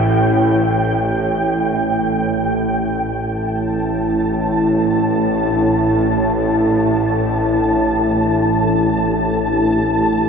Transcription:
0, 0, Header, 1, 4, 480
1, 0, Start_track
1, 0, Tempo, 500000
1, 9875, End_track
2, 0, Start_track
2, 0, Title_t, "Synth texture"
2, 0, Program_c, 0, 99
2, 0, Note_on_c, 0, 79, 69
2, 2934, Note_on_c, 0, 81, 73
2, 2940, Note_off_c, 0, 79, 0
2, 9875, Note_off_c, 0, 81, 0
2, 9875, End_track
3, 0, Start_track
3, 0, Title_t, "Analog synth pad"
3, 0, Program_c, 1, 89
3, 2933, Note_on_c, 1, 57, 80
3, 4928, Note_on_c, 1, 62, 63
3, 5820, Note_on_c, 1, 67, 64
3, 9875, Note_off_c, 1, 57, 0
3, 9875, Note_off_c, 1, 62, 0
3, 9875, Note_off_c, 1, 67, 0
3, 9875, End_track
4, 0, Start_track
4, 0, Title_t, "Synth drone"
4, 0, Program_c, 2, 95
4, 0, Note_on_c, 2, 33, 78
4, 0, Note_on_c, 2, 45, 71
4, 2919, Note_off_c, 2, 33, 0
4, 2929, Note_off_c, 2, 45, 0
4, 2930, Note_on_c, 2, 33, 66
4, 2940, Note_on_c, 2, 45, 68
4, 9875, Note_off_c, 2, 33, 0
4, 9875, Note_off_c, 2, 45, 0
4, 9875, End_track
0, 0, End_of_file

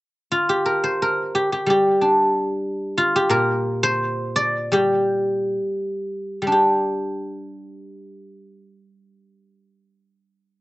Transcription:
0, 0, Header, 1, 2, 480
1, 0, Start_track
1, 0, Tempo, 661521
1, 486, Time_signature, 2, 2, 24, 8
1, 2402, Tempo, 711744
1, 3362, Tempo, 829876
1, 3842, Tempo, 978793
1, 4322, Tempo, 1015228
1, 5282, Tempo, 1050788
1, 6211, End_track
2, 0, Start_track
2, 0, Title_t, "Guzheng"
2, 0, Program_c, 0, 107
2, 229, Note_on_c, 0, 65, 57
2, 357, Note_on_c, 0, 67, 49
2, 476, Note_on_c, 0, 70, 53
2, 607, Note_on_c, 0, 72, 51
2, 738, Note_off_c, 0, 70, 0
2, 741, Note_on_c, 0, 70, 54
2, 976, Note_off_c, 0, 67, 0
2, 979, Note_on_c, 0, 67, 54
2, 1103, Note_off_c, 0, 67, 0
2, 1106, Note_on_c, 0, 67, 49
2, 1208, Note_on_c, 0, 55, 43
2, 1231, Note_off_c, 0, 67, 0
2, 1234, Note_on_c, 0, 67, 60
2, 1461, Note_on_c, 0, 62, 31
2, 2044, Note_off_c, 0, 72, 0
2, 2062, Note_off_c, 0, 65, 0
2, 2159, Note_on_c, 0, 65, 62
2, 2283, Note_off_c, 0, 70, 0
2, 2288, Note_off_c, 0, 67, 0
2, 2291, Note_on_c, 0, 67, 62
2, 2391, Note_on_c, 0, 46, 47
2, 2397, Note_on_c, 0, 70, 68
2, 2403, Note_off_c, 0, 62, 0
2, 2626, Note_off_c, 0, 55, 0
2, 2754, Note_on_c, 0, 72, 75
2, 3109, Note_on_c, 0, 74, 81
2, 3351, Note_on_c, 0, 55, 47
2, 3356, Note_off_c, 0, 67, 0
2, 3359, Note_on_c, 0, 67, 62
2, 3764, Note_off_c, 0, 70, 0
2, 3806, Note_off_c, 0, 65, 0
2, 3837, Note_off_c, 0, 46, 0
2, 3964, Note_off_c, 0, 72, 0
2, 4156, Note_off_c, 0, 74, 0
2, 4255, Note_off_c, 0, 55, 0
2, 4261, Note_on_c, 0, 55, 33
2, 4286, Note_on_c, 0, 62, 36
2, 4310, Note_off_c, 0, 67, 0
2, 4311, Note_on_c, 0, 67, 34
2, 6173, Note_off_c, 0, 67, 0
2, 6211, Note_off_c, 0, 55, 0
2, 6211, Note_off_c, 0, 62, 0
2, 6211, End_track
0, 0, End_of_file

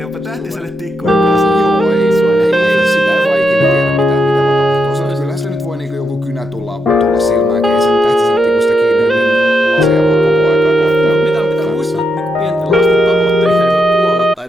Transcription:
0, 0, Header, 1, 3, 480
1, 0, Start_track
1, 0, Key_signature, -4, "minor"
1, 0, Tempo, 729040
1, 696, Time_signature, 4, 2, 24, 8
1, 9443, End_track
2, 0, Start_track
2, 0, Title_t, "Alto saxophone"
2, 0, Program_c, 0, 65
2, 709, Note_on_c, 0, 67, 95
2, 1185, Note_on_c, 0, 70, 96
2, 1195, Note_off_c, 0, 67, 0
2, 1658, Note_off_c, 0, 70, 0
2, 1662, Note_on_c, 0, 72, 109
2, 2141, Note_on_c, 0, 73, 116
2, 2151, Note_off_c, 0, 72, 0
2, 2619, Note_off_c, 0, 73, 0
2, 2624, Note_on_c, 0, 68, 100
2, 3554, Note_off_c, 0, 68, 0
2, 5031, Note_on_c, 0, 68, 96
2, 5511, Note_on_c, 0, 70, 102
2, 5521, Note_off_c, 0, 68, 0
2, 5992, Note_on_c, 0, 72, 114
2, 6002, Note_off_c, 0, 70, 0
2, 6472, Note_on_c, 0, 70, 101
2, 6482, Note_off_c, 0, 72, 0
2, 8141, Note_off_c, 0, 70, 0
2, 8382, Note_on_c, 0, 70, 99
2, 8863, Note_on_c, 0, 75, 110
2, 8872, Note_off_c, 0, 70, 0
2, 9336, Note_off_c, 0, 75, 0
2, 9344, Note_on_c, 0, 75, 105
2, 9443, Note_off_c, 0, 75, 0
2, 9443, End_track
3, 0, Start_track
3, 0, Title_t, "Tine electric piano"
3, 0, Program_c, 1, 4
3, 0, Control_c, 1, 64, 127
3, 0, Note_on_c, 1, 51, 53
3, 0, Note_on_c, 1, 58, 50
3, 0, Note_on_c, 1, 61, 53
3, 0, Note_on_c, 1, 65, 50
3, 0, Note_on_c, 1, 67, 51
3, 0, Note_on_c, 1, 72, 60
3, 663, Note_off_c, 1, 51, 0
3, 665, Note_off_c, 1, 58, 0
3, 669, Note_off_c, 1, 61, 0
3, 671, Note_off_c, 1, 65, 0
3, 675, Note_off_c, 1, 67, 0
3, 676, Note_off_c, 1, 72, 0
3, 687, Note_on_c, 1, 53, 59
3, 694, Note_on_c, 1, 63, 58
3, 702, Note_on_c, 1, 67, 58
3, 704, Control_c, 1, 64, 0
3, 709, Note_on_c, 1, 56, 56
3, 715, Note_on_c, 1, 70, 72
3, 804, Control_c, 1, 64, 127
3, 2346, Note_off_c, 1, 53, 0
3, 2349, Note_off_c, 1, 63, 0
3, 2354, Note_off_c, 1, 67, 0
3, 2357, Note_off_c, 1, 56, 0
3, 2360, Note_off_c, 1, 70, 0
3, 2369, Note_on_c, 1, 49, 61
3, 2376, Note_on_c, 1, 61, 57
3, 2383, Note_on_c, 1, 64, 48
3, 2385, Control_c, 1, 64, 0
3, 2390, Note_on_c, 1, 73, 61
3, 2397, Note_on_c, 1, 75, 69
3, 2423, Note_off_c, 1, 64, 0
3, 2427, Note_on_c, 1, 65, 59
3, 2502, Control_c, 1, 64, 127
3, 4266, Note_off_c, 1, 49, 0
3, 4269, Note_off_c, 1, 61, 0
3, 4276, Note_off_c, 1, 73, 0
3, 4280, Note_off_c, 1, 75, 0
3, 4295, Note_off_c, 1, 65, 0
3, 4515, Note_on_c, 1, 58, 77
3, 4522, Note_on_c, 1, 65, 73
3, 4530, Note_on_c, 1, 68, 67
3, 4537, Note_on_c, 1, 72, 68
3, 4543, Note_on_c, 1, 74, 89
3, 4544, Control_c, 1, 64, 0
3, 4639, Control_c, 1, 64, 127
3, 6417, Note_off_c, 1, 58, 0
3, 6420, Note_off_c, 1, 65, 0
3, 6424, Note_off_c, 1, 68, 0
3, 6427, Note_off_c, 1, 72, 0
3, 6431, Note_off_c, 1, 74, 0
3, 6437, Note_on_c, 1, 51, 68
3, 6442, Note_on_c, 1, 63, 60
3, 6448, Note_on_c, 1, 65, 59
3, 6454, Note_on_c, 1, 67, 60
3, 6459, Note_on_c, 1, 72, 59
3, 6463, Control_c, 1, 64, 0
3, 6465, Note_on_c, 1, 73, 71
3, 6564, Control_c, 1, 64, 127
3, 7891, Note_on_c, 1, 82, 65
3, 8003, Note_off_c, 1, 82, 0
3, 8014, Note_on_c, 1, 79, 62
3, 8124, Note_off_c, 1, 79, 0
3, 8132, Note_on_c, 1, 75, 65
3, 8337, Note_off_c, 1, 51, 0
3, 8339, Note_off_c, 1, 63, 0
3, 8342, Note_off_c, 1, 65, 0
3, 8345, Note_off_c, 1, 67, 0
3, 8347, Note_off_c, 1, 72, 0
3, 8350, Note_off_c, 1, 73, 0
3, 8355, Note_off_c, 1, 75, 0
3, 8355, Note_on_c, 1, 53, 65
3, 8363, Note_on_c, 1, 65, 56
3, 8366, Note_on_c, 1, 67, 62
3, 8371, Note_on_c, 1, 68, 59
3, 8377, Note_on_c, 1, 70, 59
3, 8379, Control_c, 1, 64, 0
3, 8382, Note_on_c, 1, 75, 70
3, 8517, Control_c, 1, 64, 127
3, 9443, Note_off_c, 1, 53, 0
3, 9443, Note_off_c, 1, 65, 0
3, 9443, Note_off_c, 1, 67, 0
3, 9443, Note_off_c, 1, 68, 0
3, 9443, Note_off_c, 1, 70, 0
3, 9443, Note_off_c, 1, 75, 0
3, 9443, End_track
0, 0, End_of_file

